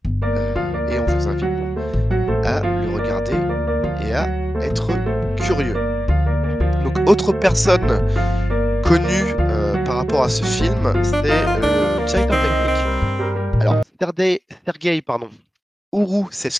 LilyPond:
<<
  \new Staff \with { instrumentName = "Upright piano" } { \time 4/4 \key g \minor \tempo 4 = 173 r8 <bes bes' d''>4 <f f' f''>8 <bes bes' d''>8 <bes bes' d''>8 <f f' f''>4 | <fis fis' fis''>4 <a a' c''>4 <fis fis' fis''>8 <a a' c''>4 <f f' f''>8~ | <f f' f''>8 <bes bes' d''>4 <f f' f''>8 <bes bes' d''>8 <bes bes' d''>8 <f f' f''>4 | <fis fis' fis''>4 <a a' c''>4 <fis fis' fis''>8 <a a' c''>4 <f f' f''>8~ |
<f f' f''>8 <bes bes' d''>4 <f f' f''>8 <bes bes' d''>8 <bes bes' d''>8 <f f' f''>4 | <fis fis' fis''>4 <a a' c''>4 <fis fis' fis''>8 <a a' c''>4 <f f' f''>8~ | <f f' f''>8 <bes bes' d''>4 <f f' f''>8 <bes bes' d''>8 <bes bes' d''>8 <f f' f''>4 | <fis fis' fis''>4 <a a' c''>4 <fis fis' fis''>8 <a a' c''>4 <f f' f''>8 |
r8 <f f' f''>4 <bes bes' d''>8 <f f' f''>8 <bes bes' d''>4 <ees ees' ees''>8 | <ees ees' ees''>4 <g g' bes'>4 <g g' bes'>8 <g g' bes'>4 <ees ees' ees''>8 | }
  \new Staff \with { instrumentName = "Tenor saxophone" } { \time 4/4 \key g \minor r1 | r1 | r1 | r1 |
r1 | r1 | r1 | r1 |
d'8 ees'8 f'8 d'4 bes8 bes8 c'8~ | c'8 c'2 r4. | }
  \new Staff \with { instrumentName = "Upright bass" } { \clef bass \time 4/4 \key g \minor g,,4. d,4. d,4~ | d,4. a,,4 a,,8 g,,4~ | g,,4. d,4. d,4~ | d,4. a,,4. g,,4~ |
g,,4. d,4. d,4~ | d,4. a,,4 a,,8 g,,4~ | g,,4. d,4. d,4~ | d,4. a,,4 a,,8 g,,4~ |
g,,4. d,4. c,4~ | c,4. g,4. a,4 | }
>>